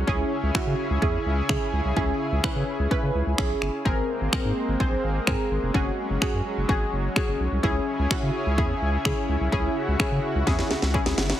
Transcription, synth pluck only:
0.07 C#4 E4 G#4
0.55 C#4 E4 F#4
1.02 C#4 E4 G#4
1.49 C#4 E4 G#4
1.96 C#4 E4 G#4
2.44 C#4 E4 B4
2.91 C#4 E4 B4
3.38 C#4 E4 G#4
3.85 C4 G#4 A#4
4.32 C4 G#4 A#4
4.80 C4 G#4 C5
5.27 C4 G#4 A#4
5.74 C#4 F#4 G#4
6.22 C#4 F#4 G#4
6.69 C#4 F#4 G#4
7.16 C#4 F#4 G#4
7.63 C#4 E4 G#4
8.11 C#4 E4 F#4
8.58 C#4 E4 G#4
9.05 C#4 E4 G#4
9.52 C#4 E4 G#4
9.99 C#4 E4 G#4
10.47 C#4 E4 G#4
10.94 C#4 E4 G#4

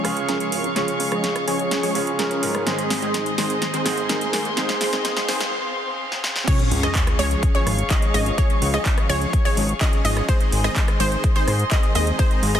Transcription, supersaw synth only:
Already playing: F3 G#3 C#4 G#4 C#5
0.29 F3 G#3 C#4 G#4 A#4
0.76 F3 G#3 C#4 G#4 C#5
1.12 F3 G#3 C#4 G#4 D#5
1.48 F3 G#3 C#4 G#4 C#5
1.83 F3 G#3 C#4 G#4 C#5
2.19 F3 G#3 C#4 G#4 A#4
2.67 D#3 G#3 C4 G#4 C5
3.02 D#3 G#3 C4 G#4 D#5
3.38 D#3 G#3 C4 G#4 C5
3.74 D#3 G#3 C4 G#4 C5
4.09 D#3 G#3 C4 G#4 A#4
4.57 D#3 G#3 C4 G#4 C5
4.93 D#3 G#3 C4 G#4 D#5
5.28 D#3 G#3 C4 G#4 C5
6.48 F3 G#3 C#4 G#4 C#5
6.83 F3 G#3 C#4 G#4 D#5
7.19 F3 G#3 C#4 G#4 C#5
7.55 F3 G#3 C#4 G#4 C#5
7.90 F3 G#3 C#4 G#4 D#5
8.14 F3 G#3 C#4 G#4 D#5
8.38 F3 G#3 C#4 G#4 C#5
8.74 F3 G#3 C#4 G#4 D#5
9.09 F3 G#3 C#4 G#4 C#5
9.45 F3 G#3 C#4 G#4 C#5
9.81 F3 G#3 C#4 G#4 D#5
10.05 F3 G#3 C#4 G#4 D#5
10.29 D#3 G#3 C4 G#4 C5
10.64 D#3 G#3 C4 G#4 D#5
11.00 D#3 G#3 C4 G#4 C5
11.36 D#3 G#3 C4 G#4 C5
11.71 D#3 G#3 C4 G#4 D#5
11.95 D#3 G#3 C4 G#4 D#5
12.19 D#3 G#3 C4 G#4 C5
12.55 D#3 G#3 C4 G#4 D#5

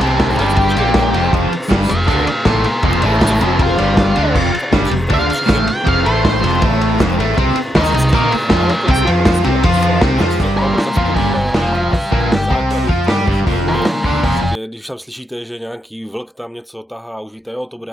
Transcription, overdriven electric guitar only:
0.01 C3 C4
0.37 G2 G3
0.76 A#2 A#3
1.14 F2 F3
1.32 F2 F3
1.51 muted overdriven electric guitar stroke
1.69 G2 G3
1.89 F2
2.07 D3 D4
2.27 muted overdriven electric guitar stroke
2.45 A2 A3
2.83 F2 F3
3.02 A2 A3
3.40 F2 F3
3.77 G2 G3
4.16 D3 D4
4.33 F2 F3
4.53 muted overdriven electric guitar stroke
4.72 G2 G3
4.91 F2
5.09 D3 D4
5.28 muted overdriven electric guitar stroke
5.46 A2 A3
5.84 F2 F3
6.04 A2 A3
6.41 F2 F3
6.61 A2 A3
6.99 F2 F3
7.18 A2 A3
7.37 C3 C4
7.57 muted overdriven electric guitar stroke
7.75 D#3 D#4
7.94 C3
8.13 A#3 A#4
8.32 muted overdriven electric guitar stroke
8.49 F3 F4
8.87 C3 C4
9.05 F3 F4
9.44 C3 C4
9.64 F3 F4
10.01 C3 C4
10.20 F3 F4
10.39 G2 G3
10.78 muted overdriven electric guitar stroke
10.96 F3 F4
11.16 G2 G3
11.36 G2
11.54 F2 F3
11.93 muted overdriven electric guitar stroke
12.11 A#2 A#3
12.30 G2
12.50 C3 C4
12.87 F3 F4
13.07 G3 G4
13.26 G2 G3
13.45 F2 F3
13.86 muted overdriven electric guitar stroke
14.05 D3 D4
14.23 F2 F3
14.42 F2

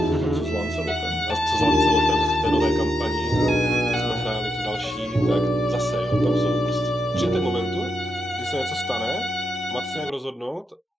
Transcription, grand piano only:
Already playing: E2 D#4 E4 F#4
0.00 G#4
1.59 D#2 D4
1.65 F4 G4
1.72 A#4
2.45 D#2 D4
2.51 F4 G4
2.57 A#4
3.32 B1 D4
3.38 F#4 G#4
3.44 B4
5.15 B1 D4
5.21 F#4 G#4
5.27 B4
6.12 B1 D4
6.18 F#4 G#4
6.24 B4
7.14 F#2 C#4
7.20 F4 F#4
7.27 A#4

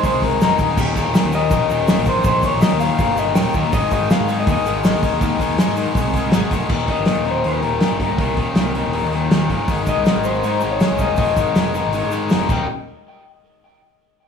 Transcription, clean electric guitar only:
0.05 C5
0.23 A#4
0.42 A#4
0.80 G4
0.94 G#4
1.13 A#4
1.35 D#5
2.09 C5
2.26 C5
2.45 C#5
2.61 D#5
2.80 F5
2.98 F5
3.19 D#5
3.35 G5
3.74 D#5
3.93 D#5
4.12 F5
4.40 D#5
4.52 D#5
6.90 D#5
7.31 C5
7.47 A#4
8.06 A#4
9.89 D#5
10.25 C5
10.72 C#5
11.01 D#5
11.18 D#5
12.52 G5

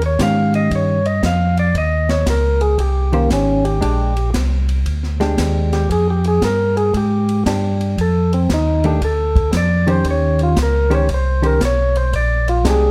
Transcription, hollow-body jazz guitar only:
0.20 D#3 C#4 G4 C5
3.12 D#3 C#4 G4 C5
3.81 G#3 D4 G4
5.20 G#3 D4 G4
7.47 D4 G4
8.84 D#3 A3 D4
9.87 D#3 C#4 G4 C5
10.90 D#3 C#4 G4 C5
11.42 D#3 C#4 G4 C5
12.65 G#3 D4 G4

